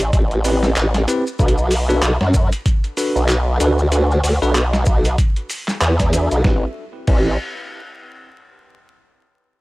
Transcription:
0.00 0.11 A1 loud
0.00 closed hi-hat medium
0.00 maracas soft
0.13 0.74 A1 loud
0.13 kick loud
0.13 closed hi-hat medium
0.13 maracas soft
0.31 closed hi-hat soft
0.44 0.68 C4 loud
0.44 0.68 E4 medium
0.44 0.68 G4 medium
0.44 0.68 B4 loud
0.44 open hi-hat medium
0.44 maracas loud
0.63 snare soft
0.63 maracas soft
0.76 1.06 A1 loud
0.76 clap loud
0.76 closed hi-hat medium
0.76 maracas medium
0.94 snare soft
0.94 closed hi-hat medium
1.08 1.23 C4 loud
1.08 1.23 E4 medium
1.08 1.23 G4 medium
1.08 1.23 B4 loud
1.08 closed hi-hat medium
1.08 maracas medium
1.27 maracas soft
1.39 2.00 B1 loud
1.39 1.55 D4 medium
1.39 1.55 F#4 medium
1.39 1.55 A4 medium
1.39 1.55 B4 medium
1.39 kick loud
1.39 maracas medium
1.48 closed hi-hat medium
1.58 maracas soft
1.71 open hi-hat medium
1.71 maracas medium
1.89 2.00 D4 loud
1.89 2.00 F#4 medium
1.89 2.00 A4 medium
1.89 2.00 B4 loud
1.89 maracas soft
2.02 2.18 B1 loud
2.02 clap loud
2.02 closed hi-hat medium
2.02 maracas soft
2.21 2.49 F#2 loud
2.21 snare medium
2.34 kick loud
2.34 maracas loud
2.52 closed hi-hat medium
2.52 maracas soft
2.66 kick loud
2.66 closed hi-hat medium
2.66 maracas medium
2.84 closed hi-hat soft
2.97 3.20 D4 medium
2.97 3.20 F#4 medium
2.97 3.20 A4 medium
2.97 3.20 B4 loud
2.97 open hi-hat medium
2.97 maracas medium
3.16 3.58 B1 loud
3.16 maracas soft
3.28 clap loud
3.28 closed hi-hat medium
3.28 maracas soft
3.60 4.22 D2 loud
3.60 3.76 D4 loud
3.60 3.76 F#4 medium
3.60 3.76 A4 medium
3.60 3.76 B4 loud
3.60 closed hi-hat medium
3.60 maracas medium
3.79 maracas soft
3.92 4.08 D4 medium
3.92 4.08 F#4 medium
3.92 4.08 A4 medium
3.92 4.08 B4 medium
3.92 closed hi-hat medium
3.92 maracas medium
4.11 maracas soft
4.23 4.39 D2 loud
4.23 open hi-hat medium
4.23 maracas medium
4.42 4.85 B1 medium
4.42 4.53 D4 loud
4.42 4.53 F#4 medium
4.42 4.53 A4 medium
4.42 4.53 B4 loud
4.42 maracas soft
4.55 clap loud
4.55 closed hi-hat medium
4.55 maracas medium
4.73 snare medium
4.73 maracas soft
4.86 5.16 B1 loud
4.86 kick loud
4.86 maracas medium
5.05 closed hi-hat medium
5.05 maracas soft
5.18 kick loud
5.18 closed hi-hat medium
5.18 maracas soft
5.36 closed hi-hat soft
5.50 open hi-hat medium
5.50 maracas loud
5.68 clap soft
5.68 snare soft
5.68 maracas soft
5.81 6.28 E2 medium
5.81 clap loud
5.81 closed hi-hat medium
5.81 maracas soft
6.00 kick medium
6.00 snare soft
6.00 closed hi-hat medium
6.00 maracas soft
6.13 6.36 D4 medium
6.13 6.36 F#4 medium
6.13 6.36 A4 medium
6.13 6.36 E5 medium
6.13 closed hi-hat medium
6.13 maracas medium
6.31 6.43 B1 loud
6.31 closed hi-hat soft
6.31 maracas soft
6.44 6.64 C4 medium
6.44 6.64 E4 medium
6.44 6.64 G4 medium
6.44 6.64 B4 medium
6.44 kick loud
6.44 snare medium
7.07 7.37 A1 loud
7.07 7.32 C4 medium
7.07 7.32 E4 medium
7.07 7.32 G4 medium
7.07 7.32 B4 loud
7.07 kick loud
7.07 crash medium

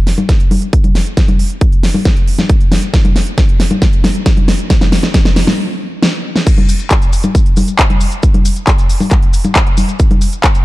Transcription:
0.07 snare soft
0.07 open hi-hat loud
0.18 closed hi-hat soft
0.18 high conga medium
0.29 kick loud
0.29 snare medium
0.29 closed hi-hat medium
0.40 closed hi-hat soft
0.51 open hi-hat loud
0.51 high conga medium
0.62 closed hi-hat soft
0.73 kick loud
0.73 closed hi-hat medium
0.84 closed hi-hat soft
0.84 high conga medium
0.95 snare medium
0.95 open hi-hat loud
1.06 closed hi-hat soft
1.17 kick loud
1.17 snare medium
1.17 closed hi-hat medium
1.28 closed hi-hat soft
1.28 high conga medium
1.39 open hi-hat loud
1.50 closed hi-hat soft
1.61 kick loud
1.61 closed hi-hat medium
1.72 closed hi-hat soft
1.83 snare medium
1.83 open hi-hat loud
1.94 open hi-hat medium
1.94 high conga medium
2.05 kick loud
2.05 snare medium
2.05 closed hi-hat medium
2.17 closed hi-hat soft
2.27 open hi-hat loud
2.39 snare medium
2.39 closed hi-hat soft
2.39 high conga medium
2.49 kick loud
2.49 closed hi-hat medium
2.61 closed hi-hat soft
2.72 snare medium
2.72 open hi-hat loud
2.72 high conga medium
2.83 closed hi-hat soft
2.94 kick loud
2.94 snare medium
2.94 closed hi-hat medium
3.05 closed hi-hat soft
3.05 high conga medium
3.16 snare medium
3.16 open hi-hat loud
3.27 closed hi-hat soft
3.38 kick loud
3.38 snare medium
3.38 closed hi-hat medium
3.49 closed hi-hat soft
3.60 snare medium
3.60 open hi-hat loud
3.71 closed hi-hat soft
3.71 high conga medium
3.82 kick loud
3.82 snare medium
3.82 closed hi-hat medium
3.93 closed hi-hat soft
4.04 snare medium
4.04 open hi-hat loud
4.04 high conga medium
4.15 closed hi-hat soft
4.26 kick loud
4.26 snare medium
4.26 closed hi-hat medium
4.37 closed hi-hat soft
4.37 high conga medium
4.48 snare medium
4.48 open hi-hat loud
4.59 closed hi-hat soft
4.70 kick loud
4.70 snare medium
4.70 closed hi-hat medium
4.81 snare medium
4.81 closed hi-hat soft
4.81 high conga medium
4.92 snare loud
4.92 open hi-hat loud
5.03 snare medium
5.03 closed hi-hat soft
5.14 kick loud
5.14 snare loud
5.14 closed hi-hat medium
5.25 snare medium
5.25 closed hi-hat soft
5.36 snare loud
5.36 open hi-hat loud
5.47 snare medium
5.47 open hi-hat medium
5.47 high conga medium
6.03 snare loud
6.36 snare medium
6.47 kick loud
6.47 closed hi-hat medium
6.47 crash loud
6.47 maracas medium
6.58 closed hi-hat soft
6.58 high conga medium
6.69 open hi-hat loud
6.69 maracas loud
6.80 closed hi-hat soft
6.80 maracas soft
6.91 kick loud
6.91 clap loud
6.91 closed hi-hat medium
6.91 maracas medium
7.02 closed hi-hat soft
7.02 maracas soft
7.13 open hi-hat loud
7.13 maracas loud
7.23 closed hi-hat soft
7.23 high conga medium
7.23 maracas soft
7.35 kick loud
7.35 closed hi-hat medium
7.35 maracas medium
7.46 closed hi-hat soft
7.57 open hi-hat loud
7.57 high conga medium
7.57 maracas medium
7.68 closed hi-hat soft
7.68 maracas soft
7.79 kick loud
7.79 clap loud
7.79 closed hi-hat medium
7.79 maracas soft
7.90 closed hi-hat soft
7.90 high conga medium
8.01 open hi-hat loud
8.01 maracas medium
8.11 closed hi-hat soft
8.11 maracas soft
8.23 kick loud
8.23 closed hi-hat medium
8.23 maracas medium
8.34 closed hi-hat soft
8.34 high conga medium
8.45 open hi-hat loud
8.45 maracas medium
8.56 closed hi-hat soft
8.56 maracas soft
8.67 kick loud
8.67 clap loud
8.67 closed hi-hat medium
8.67 maracas medium
8.78 closed hi-hat soft
8.78 maracas soft
8.89 open hi-hat loud
8.89 maracas medium
9.00 open hi-hat medium
9.00 high conga medium
9.00 maracas soft
9.11 kick loud
9.11 clap medium
9.11 closed hi-hat medium
9.11 maracas medium
9.22 closed hi-hat soft
9.33 open hi-hat loud
9.33 maracas loud
9.44 closed hi-hat soft
9.44 high conga medium
9.44 maracas soft
9.55 kick loud
9.55 clap loud
9.55 closed hi-hat medium
9.55 maracas medium
9.67 closed hi-hat soft
9.77 open hi-hat loud
9.77 high conga medium
9.77 maracas loud
9.89 closed hi-hat soft
9.89 maracas soft
9.99 kick loud
9.99 closed hi-hat medium
9.99 maracas medium
10.11 closed hi-hat soft
10.11 high conga medium
10.21 open hi-hat loud
10.21 maracas loud
10.33 closed hi-hat soft
10.33 maracas soft
10.43 kick loud
10.43 clap loud
10.43 closed hi-hat medium
10.43 maracas medium
10.54 closed hi-hat soft
10.54 maracas soft

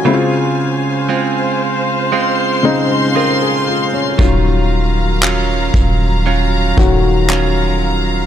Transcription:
0.00 0.15 F#3 medium
0.00 1.09 C#4 medium
0.00 0.29 F#4 medium
0.00 2.08 G#5 medium
0.05 1.34 C#3 medium
0.05 4.18 C#3 medium
0.05 1.35 G#3 medium
0.05 1.35 C4 medium
0.05 0.12 E4 medium
0.05 1.09 F4 medium
0.05 4.15 C5 medium
0.05 8.27 F5 medium
0.14 1.39 F4 medium
1.09 2.11 G#3 medium
1.09 2.11 C4 medium
1.09 2.13 F4 medium
2.12 3.14 G#3 medium
2.12 3.15 C4 medium
2.12 3.16 F4 medium
2.12 4.17 C6 medium
2.63 3.60 C#3 medium
2.63 3.61 G#3 medium
2.63 3.16 C4 medium
2.63 3.16 D#4 medium
3.15 4.29 G#3 medium
3.15 4.29 C4 medium
3.15 4.19 F4 medium
3.15 3.40 A#4 medium
3.42 3.66 G#4 medium
3.68 3.92 F4 medium
3.93 4.18 C#4 medium
4.18 5.70 D#1 loud
4.18 5.48 D#3 medium
4.18 8.27 D#3 medium
4.18 5.48 F#3 medium
4.18 8.27 F#3 medium
4.18 5.49 C#4 medium
4.18 5.23 F4 medium
4.18 5.49 F4 medium
4.18 8.27 A#5 medium
4.18 kick loud
5.23 6.25 F#3 medium
5.23 6.26 C#4 medium
5.23 6.27 F4 medium
5.23 clap medium
5.74 6.73 D#1 loud
5.74 kick medium
6.26 7.28 F#3 medium
6.26 7.29 C#4 medium
6.26 7.30 F4 medium
6.77 8.27 D#1 loud
6.77 7.74 D#3 medium
6.77 7.75 F#3 medium
6.77 7.75 C#4 medium
6.77 7.75 F#4 medium
6.77 kick medium
7.29 8.27 F#3 medium
7.29 8.27 C#4 medium
7.29 8.27 F4 medium
7.29 clap medium

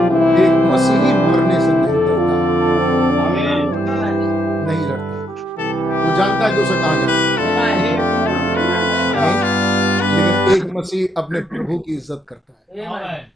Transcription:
0.00 0.12 B1 medium
0.00 0.13 F3 medium
0.10 1.88 C2 medium
0.10 1.88 E3 medium
0.10 0.72 E4 loud
0.10 1.84 G4 medium
0.10 1.85 C5 medium
0.70 1.01 C4 loud
0.99 1.30 D4 loud
1.29 1.89 E4 loud
1.87 3.73 F2 medium
1.87 3.69 D3 medium
1.87 2.19 A4 loud
1.87 3.68 A4 medium
1.87 3.74 D5 medium
2.18 2.80 F4 loud
2.79 3.12 C4 medium
3.10 3.72 D4 medium
3.72 5.28 G2 medium
3.72 4.68 E3 medium
3.72 5.25 E4 medium
3.72 4.64 G4 medium
3.72 4.68 C5 medium
4.66 5.28 D3 soft
4.66 4.95 B4 medium
4.66 5.28 B4 medium
4.97 5.27 A4 medium
5.28 5.57 G4 soft
5.58 7.34 C2 medium
5.58 6.45 E3 medium
5.58 6.45 E4 medium
5.58 6.31 G4 medium
5.58 5.71 A4 medium
5.88 6.50 G4 loud
6.48 7.40 E3 medium
6.48 7.36 E4 medium
6.48 7.40 G4 medium
6.48 7.07 C5 loud
7.08 7.39 B4 loud
7.37 9.10 F2 medium
7.37 8.26 A3 medium
7.37 8.25 D4 medium
7.37 8.26 F4 medium
7.37 7.97 A4 loud
7.97 8.28 G4 loud
8.26 9.16 A3 medium
8.26 8.72 D4 medium
8.26 9.15 F4 medium
8.26 8.57 A4 loud
8.56 9.16 B4 loud
8.71 9.15 C4 medium
9.14 10.54 G2 medium
9.14 10.00 G3 medium
9.14 10.00 B3 medium
9.14 10.00 D4 medium
9.14 9.44 G4 loud
9.42 10.02 F4 loud
10.01 10.54 G3 medium
10.01 10.54 B3 medium
10.01 10.54 D4 medium
10.01 10.54 B4 loud

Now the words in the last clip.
एक मसीही मरने से नहीं डरता। सही। आमीन। Amen. नहीं डरता। वो जानता है कि उसे कहाँ जाना है। हमें. लेकिन एक मसीह अपने प्रभु की इज़्ज़त करता है।